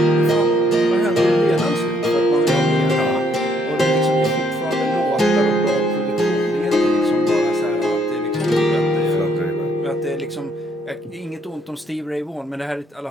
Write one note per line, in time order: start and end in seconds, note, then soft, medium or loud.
0.00 0.27 D#3 medium
0.00 0.28 F3 medium
0.00 0.28 G3 medium
0.00 0.28 A#3 medium
0.00 0.28 A#4 medium
0.00 0.28 D#5 medium
0.29 0.70 F3 soft
0.29 0.71 A#3 soft
0.29 0.71 A#4 soft
0.29 0.72 D#5 medium
0.71 1.15 F3 soft
0.71 1.15 A#3 medium
0.71 1.15 A#4 medium
0.71 1.15 D#5 medium
1.16 1.60 D#3 medium
1.16 1.56 F3 medium
1.16 1.60 G3 medium
1.16 1.57 A#3 medium
1.16 1.58 A#4 medium
1.16 1.58 D#5 medium
1.58 2.02 F3 medium
1.58 2.02 A#3 medium
1.58 2.02 A#4 medium
1.58 2.01 D#5 medium
2.03 2.47 F3 soft
2.03 2.46 A#3 soft
2.03 2.47 A#4 medium
2.03 2.46 D#5 soft
2.47 2.90 C3 medium
2.47 2.91 D#3 medium
2.47 2.90 A#3 medium
2.47 2.90 C4 medium
2.47 2.89 G4 medium
2.47 2.88 C5 medium
2.89 3.33 A#3 soft
2.89 3.32 C4 soft
2.89 3.33 G4 soft
2.89 3.34 C5 medium
3.34 3.79 A#3 medium
3.34 3.79 C4 medium
3.34 3.78 G4 medium
3.34 3.78 C5 medium
3.79 4.26 C3 soft
3.79 4.26 D#3 medium
3.79 4.24 A#3 medium
3.79 4.23 C4 medium
3.79 4.24 G4 medium
3.79 4.25 C5 medium
4.24 4.70 A#3 soft
4.24 4.71 C4 medium
4.24 4.71 G4 medium
4.24 4.69 C5 medium
4.71 5.19 A#3 soft
4.71 5.19 C4 soft
4.71 5.20 G4 soft
4.71 5.18 C5 soft
5.19 5.68 F3 medium
5.19 5.68 G#3 medium
5.19 5.68 D#4 medium
5.19 5.67 G#4 medium
5.19 5.66 C5 medium
5.67 6.18 D#4 soft
5.67 6.18 G#4 soft
5.67 6.18 C5 soft
6.18 6.71 F3 soft
6.18 6.71 D#4 medium
6.18 6.71 G#4 medium
6.18 6.70 C5 medium
6.71 7.25 F3 soft
6.71 7.26 G#3 soft
6.71 7.26 D#4 medium
6.71 7.26 G#4 medium
6.71 7.25 C5 medium
7.27 7.83 F3 soft
7.27 7.83 D#4 medium
7.27 7.82 G#4 medium
7.27 7.80 C5 medium
7.82 8.42 D#4 soft
7.82 8.42 G#4 soft
7.82 8.41 C5 soft
8.34 11.84 D#3 medium
8.40 11.90 G3 medium
8.44 11.94 F3 medium
8.48 11.98 A#3 medium
8.48 12.02 A#4 medium
8.56 12.06 G4 medium